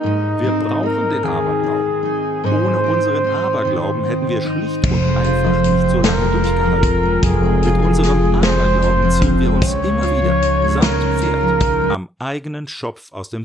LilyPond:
<<
  \new Staff \with { instrumentName = "Flugelhorn" } { \time 6/8 \key f \minor \tempo 4. = 50 ees'4 bes'8 aes'4. | c''2~ c''8 r8 | c''4. bes'4. | aes'4. c''4 r8 |
des''4. bes'4. | }
  \new Staff \with { instrumentName = "Steel-string acoustic guitar" } { \clef bass \time 6/8 \key f \minor <aes, ees'>8 c'8 ees'8 ees8 c'8 ees'8 | <aes, ees'>8 c'8 ees'8 ees8 c'8 ees'8 | f,16 aes16 f'16 f16 c'16 aes16 f,16 aes16 f'16 f16 c'16 aes16 | f,16 aes16 f'16 f16 c'16 aes16 f,16 aes16 f'16 f16 c'16 aes16 |
des16 aes16 f'16 f16 ees'16 aes16 des16 aes16 f'16 f16 ees'16 aes16 | }
  \new Staff \with { instrumentName = "Upright bass" } { \clef bass \time 6/8 \key f \minor r2. | r2. | f,,2. | f,,2. |
des,2. | }
  \new DrumStaff \with { instrumentName = "Drums" } \drummode { \time 6/8 r4. r4. | r4. r4. | <cymc bd>8 hh8 hh8 <hh sn>8 hh8 <hh bd>8 | <hh bd>8 hh8 <hh sn>8 <hh sn>8 hh8 <hh bd>8 |
<hh bd>8 hh8 hh8 <hh sn>8 hh8 <hh bd>8 | }
>>